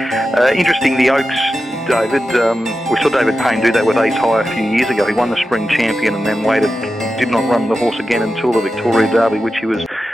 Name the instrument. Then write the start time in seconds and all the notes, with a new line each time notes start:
harpsichord
0.11 A2 G5
0.47 F5
0.64 G5
0.81 C3 A5
1.18 F5
1.36 G5
1.53 D3 A5
1.73 E3
1.90 F3 B5
2.10 G3
2.29 F3 C6
2.65 E3 A5
2.86 G5
3.01 D3 A5
3.19 C3
3.38 B2 B5
3.56 A2
3.74 B2 A5
3.93 C3
4.10 D3 G5
4.29 E3
4.45 F3 F5
4.81 G3 E5
4.99 D5
5.18 F3
5.52 E3
5.71 D3
5.88 D3 B4
6.06 E3
6.25 D3 E5
6.44 C3
6.62 B2 D5
6.82 G#2
7.00 A2 C5
7.18 B2
7.37 C3 B4
7.75 D3 A4
8.13 E3 G#4
8.52 G#3 B4
8.73 G#2
8.92 A2 C4 E4 A4
9.74 E2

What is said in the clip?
uh, interesting, the Oaks, David. Um, we saw David Payne do that with Ace High a few years ago. He won the Spring Champion and then waited, did not run the horse again until the Victoria Derby, which he was